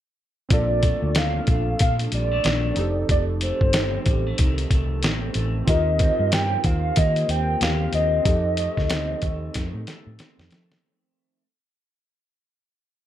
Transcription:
0.49 fingered electric bass A#1, clean electric guitar A#2, synth keys C4 D4 F4, soft synth lead D5, kick, closed hi-hat
0.54 synth keys A4
0.83 clean electric guitar A3, kick, closed hi-hat
1.02 fingered electric bass D2
1.15 clean electric guitar D4, soft synth lead F5, snare, closed hi-hat
1.47 fingered electric bass A#1, clean electric guitar A3, kick, closed hi-hat
1.79 fingered electric bass A#2, clean electric guitar F3, soft synth lead F5, kick, closed hi-hat
1.99 closed hi-hat
2.12 fingered electric bass A#1, clean electric guitar G3, soft synth lead D5, closed hi-hat
2.31 clean electric guitar A3
2.44 fingered electric bass A#1, clean electric guitar D4, snare, closed hi-hat
2.74 fingered electric bass F1, clean electric guitar F2, synth keys C4 D#4 G4, closed hi-hat
2.80 synth keys A4
3.09 fingered electric bass F1, clean electric guitar F2, soft synth lead D5, kick, closed hi-hat
3.41 clean electric guitar A3, soft synth lead C5, closed hi-hat
3.61 fingered electric bass G1, kick
3.73 clean electric guitar C4, snare, closed hi-hat
4.06 fingered electric bass A1, clean electric guitar G3, kick, closed hi-hat
4.27 clean electric guitar A3
4.38 fingered electric bass C2, clean electric guitar D#3, kick, closed hi-hat
4.58 closed hi-hat
4.71 fingered electric bass C2, clean electric guitar A3, kick, closed hi-hat
5.03 fingered electric bass A1, clean electric guitar C4, snare, closed hi-hat
5.34 fingered electric bass A1, clean electric guitar A3, closed hi-hat
5.65 fingered electric bass D#2, clean electric guitar D#3, synth keys C4 F4 G4, soft synth lead D#5, kick, closed hi-hat
5.70 synth keys A#4
5.99 clean electric guitar C4, kick, closed hi-hat
6.19 fingered electric bass G2
6.32 clean electric guitar G4, soft synth lead G5, snare, closed hi-hat
6.64 fingered electric bass D#2, clean electric guitar C4, soft synth lead F5, kick, closed hi-hat
6.96 fingered electric bass D#3, clean electric guitar A#3, soft synth lead D#5, kick, closed hi-hat
7.16 closed hi-hat
7.28 fingered electric bass D#2, clean electric guitar C4, soft synth lead G5, closed hi-hat
7.61 fingered electric bass D#2, clean electric guitar G4, soft synth lead F5, snare, closed hi-hat
7.93 fingered electric bass D#2, clean electric guitar C4, soft synth lead D#5, closed hi-hat
8.23 fingered electric bass F2, clean electric guitar F2, synth keys C4 D#4 G4, kick, closed hi-hat
8.28 synth keys A4
8.57 clean electric guitar A3, closed hi-hat
8.77 fingered electric bass D2, kick, snare
8.90 clean electric guitar C4, snare, closed hi-hat
9.22 fingered electric bass D#2, clean electric guitar A3, kick, closed hi-hat
9.54 fingered electric bass F2, clean electric guitar D#3, kick, snare, closed hi-hat
9.74 fingered electric bass A2
9.87 clean electric guitar A3, snare, closed hi-hat
10.07 fingered electric bass A2
10.19 clean electric guitar C4, snare, closed hi-hat
10.38 fingered electric bass F2, snare
10.51 fingered electric bass F3, clean electric guitar A3, snare, closed hi-hat
10.72 snare

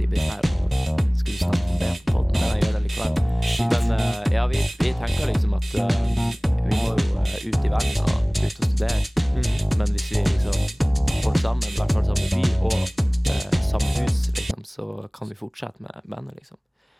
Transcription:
0.15 picked electric bass D#2, open hi-hat
0.32 closed hi-hat
0.43 picked electric bass F1, kick, snare, closed hi-hat
0.71 picked electric bass C2, open hi-hat
0.86 picked electric bass D#2, closed hi-hat
0.98 kick, closed hi-hat
1.26 open hi-hat
1.40 picked electric bass F2, closed hi-hat
1.53 kick, snare, closed hi-hat
1.67 open hi-hat
1.80 picked electric bass F2, open hi-hat
1.95 closed hi-hat
2.07 picked electric bass F1, kick, closed hi-hat
2.34 picked electric bass F2, kick, open hi-hat
2.50 picked electric bass F1, closed hi-hat
2.61 kick, snare, closed hi-hat
2.89 open hi-hat
3.04 picked electric bass D#2, closed hi-hat
3.16 picked electric bass A#1, kick, closed hi-hat
3.42 open hi-hat
3.59 picked electric bass A#2, closed hi-hat
3.70 kick, snare, closed hi-hat
3.98 picked electric bass A#2, open hi-hat
4.13 closed hi-hat
4.25 kick, closed hi-hat
4.53 picked electric bass G#1, open hi-hat
4.69 closed hi-hat
4.80 picked electric bass A#1, kick, snare, closed hi-hat
5.07 picked electric bass F1, open hi-hat
5.23 picked electric bass G#1, closed hi-hat
5.34 kick, closed hi-hat
5.62 open hi-hat
5.76 picked electric bass A#2, closed hi-hat
5.89 kick, snare, closed hi-hat
6.04 open hi-hat
6.17 picked electric bass A#2, open hi-hat
6.31 closed hi-hat
6.44 picked electric bass A#1, kick, closed hi-hat
6.71 picked electric bass A#2, kick, open hi-hat
6.86 picked electric bass A#1, closed hi-hat
6.98 kick, snare, closed hi-hat
7.14 picked electric bass G#1
7.25 open hi-hat
7.41 closed hi-hat
7.53 picked electric bass C#2, kick, closed hi-hat, shaker
7.80 open hi-hat, shaker
7.95 picked electric bass G#1, closed hi-hat, shaker
8.07 kick, snare, closed hi-hat, shaker
8.35 picked electric bass G#1, open hi-hat, shaker
8.50 closed hi-hat, shaker
8.62 kick, closed hi-hat, shaker
8.77 shaker
8.89 picked electric bass G#1, open hi-hat, shaker
9.04 closed hi-hat, shaker
9.17 picked electric bass C#2, kick, snare, closed hi-hat, shaker
9.43 picked electric bass G#1, open hi-hat, shaker
9.59 picked electric bass G#1, closed hi-hat, shaker
9.71 kick, closed hi-hat, shaker
9.86 shaker
9.98 open hi-hat, shaker
10.14 picked electric bass G#1, closed hi-hat, shaker
10.25 kick, snare, closed hi-hat, shaker
10.40 open hi-hat
10.53 picked electric bass G#1, open hi-hat, shaker
10.68 closed hi-hat, shaker
10.80 picked electric bass C#2, kick, closed hi-hat, shaker
10.95 shaker
11.08 picked electric bass G#1, kick, open hi-hat, shaker
11.22 picked electric bass C#2, closed hi-hat, shaker
11.35 kick, snare, closed hi-hat, shaker
11.62 open hi-hat, shaker
11.76 picked electric bass G#1, closed hi-hat, shaker
11.89 picked electric bass F#1, kick, closed hi-hat, shaker
12.16 open hi-hat, shaker
12.31 picked electric bass F#2, closed hi-hat, shaker
12.43 kick, snare, closed hi-hat, shaker
12.70 picked electric bass F#2, open hi-hat, shaker
12.86 closed hi-hat, shaker
12.98 kick, closed hi-hat, shaker
13.13 shaker
13.25 picked electric bass C#2, open hi-hat, shaker
13.40 closed hi-hat, shaker
13.52 picked electric bass F#1, kick, snare, closed hi-hat, shaker
13.80 picked electric bass C#2, open hi-hat, shaker
13.95 picked electric bass C#2, closed hi-hat, shaker
14.07 kick, closed hi-hat, shaker
14.23 shaker
14.35 open hi-hat, shaker

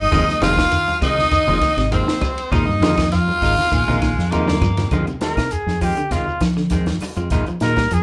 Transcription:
Already playing: tenor saxophone D#4, trumpet D#5
0.00 shekere
0.11 fingered electric bass F1, tine electric piano C3 F3 A#3 D#4, clean electric guitar D#3 G#3 C4 F4, kick, snare, ride bell, high conga, low conga, claves, shekere
0.27 muted clean electric guitar stroke, snare, high conga, shekere
0.41 fingered electric bass F1, clean electric guitar C3 D#3 G#3 C4 F4, tenor saxophone F4, snare, ride bell, high conga, shekere
0.47 trumpet F5
0.57 muted clean electric guitar stroke, kick, snare, claves, shekere
0.72 clean electric guitar D#3, ride bell, high conga, shekere
0.87 muted clean electric guitar stroke, high conga, shekere
1.01 fingered electric bass C2, clean electric guitar C3 D#3 G#3 C4 F4, tenor saxophone D#4, trumpet D#5, kick, snare, ride bell, claves, shekere
1.17 muted clean electric guitar stroke, snare, low conga, shekere
1.31 clean electric guitar D#3, muted clean electric guitar stroke, kick, ride bell, high conga, shekere
1.47 fingered electric bass F1, tine electric piano C3 F3 A#3 D#4, clean electric guitar D#3 F3 G#3 C4 F4, low conga, shekere
1.61 clean electric guitar D#3, muted clean electric guitar stroke, kick, snare, ride bell, claves, shekere
1.77 fingered electric bass G#1, clean electric guitar C3, snare, ride bell, shekere
1.91 tine electric piano C3 F3 A#3 D#4, clean electric guitar D#3 G#3 C4 F4, tenor saxophone C4, trumpet C5, ride bell, high conga, shekere
2.07 muted clean electric guitar stroke, snare, shekere
2.21 muted clean electric guitar stroke, kick, ride bell, high conga, claves, shekere
2.38 ride bell, shekere
2.51 fingered electric bass A#1, tine electric piano C3 F3 A#3 D#4, clean electric guitar D#3 G#3 D#4 F4, tenor saxophone D#4, trumpet D#5, kick, ride bell, high conga, low conga, claves, shekere
2.67 fingered electric bass G2, muted clean electric guitar stroke, high conga, shekere
2.81 fingered electric bass F2, clean electric guitar D3 D#3 G#3 D#4 F4, snare, ride bell, high conga
2.85 shekere
2.97 clean electric guitar D#3, muted clean electric guitar stroke, kick, snare, ride bell, claves, shekere
3.12 clean electric guitar F3, tenor saxophone F4, trumpet F5, snare, ride bell, high conga, shekere
3.28 muted clean electric guitar stroke, high conga, shekere
3.42 fingered electric bass G#1, clean electric guitar D#3 G#3 D#4 F4, kick, open hi-hat, claves, shekere
3.57 muted clean electric guitar stroke, snare, low conga, shekere
3.72 fingered electric bass A#1, clean electric guitar D#3, baritone saxophone G#3, muted clean electric guitar stroke, kick, ride bell, shekere
3.87 fingered electric bass A#1, tine electric piano C3 F3 A#3 D#4, clean electric guitar D#3 G#3 D#4 F4, low conga, shekere
4.02 fingered electric bass A#1, clean electric guitar D#3, muted clean electric guitar stroke, kick, snare, ride bell, claves, shekere
4.18 fingered electric bass F2, snare, shekere
4.31 tine electric piano C3 F3 A#3 F4, clean electric guitar D#3 G#3 D#4 F4, baritone saxophone A#3, ride bell, high conga, shekere
4.48 clean electric guitar D3, muted clean electric guitar stroke, snare, high conga, shekere
4.61 fingered electric bass G2, clean electric guitar F3, muted clean electric guitar stroke, kick, ride bell, low conga, claves, shekere
4.77 snare, ride bell, low conga, shekere
4.91 fingered electric bass F2, clean electric guitar D3 D#3 G#3 C4 F4, kick, closed hi-hat, high conga, low conga, claves, shekere
5.07 clean electric guitar C3, muted clean electric guitar stroke, closed hi-hat, high conga, shekere
5.21 clean electric guitar D#3 G#3 C4 F4, trumpet A#4, muted fingered electric bass stroke, snare, closed hi-hat, high conga, shekere
5.37 fingered electric bass C2, muted clean electric guitar stroke, kick, snare, closed hi-hat, claves, shekere
5.51 trumpet G#4, muted clean electric guitar stroke, closed hi-hat, high conga, shekere
5.66 fingered electric bass F2, snare, high conga, shekere
5.81 clean electric guitar D#3 F3 G#3 C4 F4, trumpet G4, kick, open hi-hat, claves, shekere
5.97 clean electric guitar D3, muted clean electric guitar stroke, closed hi-hat, shekere
6.11 fingered electric bass C2, clean electric guitar C3 D#3 G#3 C4 F4, trumpet F4, snare, closed hi-hat, shekere
6.28 muted clean electric guitar stroke, low conga, shekere
6.41 fingered electric bass F3, muted clean electric guitar stroke, kick, snare, closed hi-hat, claves, shekere
6.57 clean electric guitar D3, snare, shekere
6.70 clean electric guitar D#3 G#3 C4, muted clean electric guitar stroke, kick, snare, closed hi-hat, high conga, shekere
6.86 fingered electric bass F2, muted clean electric guitar stroke, snare, closed hi-hat, high conga, shekere
7.00 muted fingered electric bass stroke, muted clean electric guitar stroke, open hi-hat, high conga, claves, shekere
7.16 fingered electric bass F2, clean electric guitar F3 G#3 C4 F4, closed hi-hat, shekere
7.30 fingered electric bass A#1, clean electric guitar D#3 G#3 D#4 F4, kick, snare, closed hi-hat, high conga, low conga, claves, shekere
7.46 clean electric guitar F3, muted fingered electric bass stroke, muted clean electric guitar stroke, closed hi-hat, shekere
7.60 fingered electric bass A#2, clean electric guitar D#3 G#3 D#4 F4, trumpet A#4, snare, closed hi-hat, high conga, shekere
7.76 clean electric guitar G3, muted clean electric guitar stroke, kick, snare, closed hi-hat, claves, shekere
7.91 fingered electric bass F2, clean electric guitar F3, trumpet G#4, muted clean electric guitar stroke, closed hi-hat, shekere

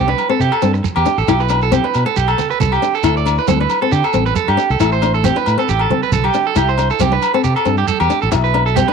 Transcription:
Already playing: fingered electric bass C2
0.08 nylon-string guitar D4, clean electric guitar B4
0.18 muted conga, low agogo, shekere
0.29 nylon-string guitar C4, clean electric guitar A4
0.40 fingered electric bass C3, clean electric guitar G4, muted conga, shekere
0.52 clean electric guitar A4, low agogo, shekere
0.62 fingered electric bass G2, nylon-string guitar C4, muted conga, high conga, shekere
0.74 muted clean electric guitar stroke, shekere
0.84 muted clean electric guitar stroke, high conga, shekere
0.96 fingered electric bass E2, clean electric guitar G4, low agogo, shekere
1.05 nylon-string guitar D4, shekere
1.18 fingered electric bass A1, clean electric guitar A4, shekere
1.28 fingered electric bass B1, nylon-string guitar E4, clean electric guitar G4, muted conga, low agogo, shekere
1.40 clean electric guitar B4, shekere
1.49 nylon-string guitar D4, low agogo, shekere
1.61 clean electric guitar A4, shekere
1.72 nylon-string guitar C4, clean electric guitar G4, high conga, shekere
1.84 nylon-string guitar D4, clean electric guitar B4
1.94 fingered electric bass B2, muted conga, low agogo, shekere
2.06 clean electric guitar A4, muted nylon-string guitar stroke
2.16 fingered electric bass B1, clean electric guitar G4, muted conga, shekere
2.28 clean electric guitar A4, low agogo, shekere
2.38 nylon-string guitar B3, muted conga, low conga, shekere
2.50 clean electric guitar B4, shekere
2.60 fingered electric bass C2, clean electric guitar A4, high conga, low conga, shekere
2.72 clean electric guitar G4, low agogo, shekere
2.82 nylon-string guitar D4, shekere
2.94 clean electric guitar A4, shekere
3.03 fingered electric bass D2, nylon-string guitar E4, clean electric guitar A4, muted conga, low agogo, shekere
3.17 clean electric guitar D5, shekere
3.26 nylon-string guitar D4, low agogo, shekere
3.38 clean electric guitar B4, shekere
3.48 fingered electric bass D2, nylon-string guitar C4, clean electric guitar A4, high conga, shekere
3.60 nylon-string guitar D4, clean electric guitar B4
3.69 muted conga, low agogo, shekere
3.82 nylon-string guitar C4, clean electric guitar A4
3.92 fingered electric bass D3, clean electric guitar G4, shekere
4.04 clean electric guitar A4, low agogo, shekere
4.13 fingered electric bass A1, nylon-string guitar C4, muted conga, high conga, shekere
4.26 clean electric guitar B4, shekere
4.35 clean electric guitar A4, high conga, shekere
4.48 fingered electric bass G2, clean electric guitar G4, low agogo, shekere
4.57 nylon-string guitar D4, shekere
4.70 fingered electric bass C2, clean electric guitar A4, shekere
4.80 fingered electric bass A1, nylon-string guitar E4, clean electric guitar A4, muted conga, low agogo, shekere
4.92 clean electric guitar C5, shekere
5.02 nylon-string guitar D4, low agogo, shekere
5.14 clean electric guitar A4, shekere
5.24 nylon-string guitar C4, clean electric guitar G4, high conga, shekere
5.36 nylon-string guitar D4, clean electric guitar B4, shekere
5.46 fingered electric bass A2, muted conga, low agogo, shekere
5.58 nylon-string guitar C4, clean electric guitar A4, shekere
5.68 fingered electric bass A1, clean electric guitar G4, muted conga, shekere
5.79 clean electric guitar A4, low agogo
5.90 nylon-string guitar C4, muted conga, high conga, low conga
6.03 clean electric guitar B4, shekere
6.12 fingered electric bass B1, clean electric guitar A4, high conga, low conga, shekere
6.24 clean electric guitar G4, low agogo
6.34 nylon-string guitar D4, shekere
6.47 clean electric guitar A4
6.56 fingered electric bass C2, nylon-string guitar E4, clean electric guitar G4, muted conga, low agogo, shekere
6.69 clean electric guitar C5, shekere
6.78 nylon-string guitar D4, low agogo, shekere
6.90 clean electric guitar A4, shekere
6.99 fingered electric bass C2, nylon-string guitar C4, clean electric guitar G4, high conga, shekere
7.12 nylon-string guitar D4, clean electric guitar B4
7.22 low agogo, shekere
7.34 nylon-string guitar C4, clean electric guitar A4
7.44 fingered electric bass C3, clean electric guitar G4, shekere
7.56 clean electric guitar A4, low agogo, shekere
7.65 fingered electric bass G2, nylon-string guitar C4, muted conga, high conga, shekere
7.77 clean electric guitar G4, shekere
7.87 clean electric guitar A4, high conga, shekere
8.00 fingered electric bass E2, clean electric guitar G4, low agogo, shekere
8.10 nylon-string guitar D4, shekere
8.22 fingered electric bass A1, clean electric guitar A4, shekere
8.32 fingered electric bass B1, nylon-string guitar E4, muted clean electric guitar stroke, low agogo, shekere
8.44 clean electric guitar B4, shekere
8.54 nylon-string guitar D4, low agogo
8.66 clean electric guitar A4, shekere
8.76 nylon-string guitar C4, clean electric guitar G4, high conga, shekere
8.88 nylon-string guitar D4, clean electric guitar B4

